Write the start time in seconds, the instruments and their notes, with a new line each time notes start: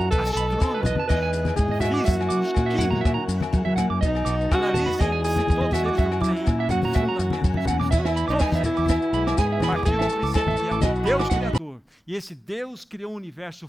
Already playing: steel-string acoustic guitar A#2 E4, tonewheel organ F#5
0.01 maracas
0.10 fingered electric bass B1, steel-string acoustic guitar B2 D#3 F#4, alto saxophone A4, tonewheel organ B4 D#5 A5, clean electric guitar B4, muted steel-string acoustic guitar stroke, kick, maracas
0.26 cross-stick, low agogo
0.33 fingered electric bass B1, steel-string acoustic guitar F#4, alto saxophone A4, clean electric guitar B5, maracas
0.37 closed hi-hat
0.51 maracas
0.60 steel-string acoustic guitar C#3, kick, cross-stick, low agogo, maracas
0.74 clean electric guitar B4
0.82 fingered electric bass B1, steel-string acoustic guitar D#3, alto saxophone B4, low conga, maracas
0.86 clean electric guitar D#5, closed hi-hat
0.96 clean electric guitar A5, high conga
1.07 steel-string acoustic guitar E2 E3 G#3 D#4, fingered electric bass E2, alto saxophone B4, clean electric guitar D#5, tonewheel organ G#5, kick, cross-stick, low agogo, maracas
1.12 steel-string acoustic guitar G#4
1.23 clean electric guitar G#5
1.33 steel-string acoustic guitar G#4, closed hi-hat, maracas
1.45 cross-stick, high conga, low agogo, maracas
1.56 fingered electric bass G#2, steel-string acoustic guitar D#4, alto saxophone G#4, kick, high conga, maracas
1.68 clean electric guitar D#5, high conga
1.80 steel-string acoustic guitar E3 G#3, alto saxophone F#4, clean electric guitar E5, cross-stick, closed hi-hat, low conga, low agogo, maracas
1.94 clean electric guitar D6
2.04 steel-string acoustic guitar F#2 F#3 A#3 C#4, fingered electric bass F#2, tonewheel organ A#4 F#5, clean electric guitar E5, kick, maracas
2.09 steel-string acoustic guitar E4
2.21 cross-stick, low agogo
2.29 fingered electric bass F#3, steel-string acoustic guitar E4, clean electric guitar D6, maracas
2.33 closed hi-hat
2.44 maracas
2.55 fingered electric bass A#2, steel-string acoustic guitar C#4, kick, cross-stick, low agogo, maracas
2.66 clean electric guitar E5
2.78 fingered electric bass F#2, steel-string acoustic guitar F#3 A#3, clean electric guitar F#5, closed hi-hat, low conga, maracas
2.91 fingered electric bass A#2, clean electric guitar A#5, high conga
3.01 clean electric guitar E5
3.05 fingered electric bass A#2, kick, cross-stick, low agogo, maracas
3.14 clean electric guitar A#5
3.28 fingered electric bass F#2, steel-string acoustic guitar E4, closed hi-hat, maracas
3.41 cross-stick, high conga, low agogo, maracas
3.53 steel-string acoustic guitar C#3 C#4, fingered electric bass F#3, kick, high conga, maracas
3.65 fingered electric bass F#3, clean electric guitar E5, high conga
3.76 steel-string acoustic guitar A#3, clean electric guitar F#5, cross-stick, closed hi-hat, low conga, low agogo, maracas
3.90 fingered electric bass F#2, clean electric guitar D6
4.01 fingered electric bass B1, steel-string acoustic guitar B2 D#4, tonewheel organ B4 D#5 A5, clean electric guitar D#5, kick, maracas
4.05 alto saxophone D#4
4.15 cross-stick, low agogo
4.25 fingered electric bass B1, steel-string acoustic guitar F#4, clean electric guitar D6, closed hi-hat, maracas
4.41 maracas
4.51 steel-string acoustic guitar C#3, alto saxophone F#4, kick, cross-stick, low agogo, maracas
4.63 clean electric guitar D#5
4.74 fingered electric bass D#2, steel-string acoustic guitar D#3, clean electric guitar A5, closed hi-hat, low conga, maracas
4.86 clean electric guitar B5, high conga
4.99 steel-string acoustic guitar E2 E3 G#3 D#4, fingered electric bass E2, alto saxophone G#4, clean electric guitar D#5, tonewheel organ D#5 G#5, kick, cross-stick, low agogo, maracas
5.12 clean electric guitar G#5
5.24 steel-string acoustic guitar D#4, alto saxophone G#4, closed hi-hat, maracas
5.36 cross-stick, high conga, low agogo, maracas
5.47 fingered electric bass E2, steel-string acoustic guitar D#4, kick, high conga, maracas
5.61 clean electric guitar D#5, high conga
5.71 steel-string acoustic guitar E3 G#3, alto saxophone F#4, clean electric guitar E5, cross-stick, closed hi-hat, low conga, low agogo, maracas
5.86 clean electric guitar D6
5.95 steel-string acoustic guitar F#2 C#4, fingered electric bass F#2, clean electric guitar E5, tonewheel organ F#5 A#5, kick, maracas
6.11 cross-stick, low agogo
6.20 fingered electric bass F#3, steel-string acoustic guitar C#4, alto saxophone E4, clean electric guitar D6, closed hi-hat, low conga, maracas
6.36 maracas
6.46 fingered electric bass A#2, steel-string acoustic guitar C#4, kick, cross-stick, low agogo, maracas
6.60 clean electric guitar E5
6.69 fingered electric bass F#2, steel-string acoustic guitar F#3 A#3, alto saxophone F#4, clean electric guitar F#5, closed hi-hat, low conga, maracas
6.82 fingered electric bass A#2, clean electric guitar A#5, high conga, maracas
6.93 fingered electric bass A#2, clean electric guitar E5, kick, cross-stick, low agogo, maracas
7.09 clean electric guitar A#5
7.19 fingered electric bass F#2, closed hi-hat, maracas
7.30 cross-stick, high conga, low agogo, maracas
7.42 fingered electric bass F#2, steel-string acoustic guitar C#3 C#4, kick, high conga, maracas
7.54 clean electric guitar E5, high conga
7.65 fingered electric bass E2, steel-string acoustic guitar A#3, clean electric guitar F#5, kick, low conga, low agogo, maracas
7.80 clean electric guitar D6, floor tom
7.90 fingered electric bass E2, steel-string acoustic guitar E2, alto saxophone E4, tonewheel organ B4 G#5 B5, clean electric guitar E5, kick, crash, low conga, maracas
7.99 alto saxophone F#4
8.05 alto saxophone E4, clean electric guitar E5, snare, low agogo
8.16 steel-string acoustic guitar B3, clean electric guitar B5, maracas
8.28 fingered electric bass B1, alto saxophone D#4, clean electric guitar D6, maracas
8.39 steel-string acoustic guitar E3, clean electric guitar G#5, muted steel-string acoustic guitar stroke, kick, snare, low agogo, maracas
8.52 fingered electric bass E2, clean electric guitar E5, snare, high conga, maracas
8.63 steel-string acoustic guitar B3, alto saxophone E4, low conga, maracas
8.77 fingered electric bass E2, clean electric guitar D6, maracas
8.86 steel-string acoustic guitar B2, clean electric guitar E5, kick, snare, high conga, low agogo, maracas
9.02 maracas
9.13 fingered electric bass B1, steel-string acoustic guitar G#3, clean electric guitar B5, maracas
9.27 clean electric guitar D6, snare, low agogo, maracas
9.38 fingered electric bass G#2, steel-string acoustic guitar E3, alto saxophone G#4, clean electric guitar G#5, kick, snare, maracas
9.52 clean electric guitar E5
9.60 fingered electric bass E3, steel-string acoustic guitar B3, clean electric guitar B5, snare, low conga, low agogo, maracas
9.72 clean electric guitar D6, high conga
9.83 fingered electric bass A1, steel-string acoustic guitar A2, alto saxophone A4, tonewheel organ A5 C#6, kick, low conga, maracas
9.88 muted clean electric guitar stroke
9.99 clean electric guitar E5, snare, low agogo
10.09 muted steel-string acoustic guitar stroke, maracas
10.22 fingered electric bass C#2, clean electric guitar D6, maracas
10.34 steel-string acoustic guitar G#2, alto saxophone A4, clean electric guitar A5, kick, snare, low agogo, maracas
10.46 fingered electric bass A1, clean electric guitar E5, snare, high conga
10.56 steel-string acoustic guitar A2, maracas
10.71 fingered electric bass A1, clean electric guitar D6, maracas
10.81 fingered electric bass B1, steel-string acoustic guitar B2, clean electric guitar D#5, tonewheel organ D#5 F#5 B5, kick, snare, high conga, low agogo, maracas
10.85 alto saxophone F#4
10.95 maracas
11.06 fingered electric bass G#1, steel-string acoustic guitar D#4, clean electric guitar B5, maracas
11.19 clean electric guitar D6, snare, low agogo, maracas
11.30 fingered electric bass B1, steel-string acoustic guitar D#3 D#4, clean electric guitar F#5, kick, snare, maracas
11.43 clean electric guitar D#5
11.53 fingered electric bass B1, clean electric guitar B5, low conga, maracas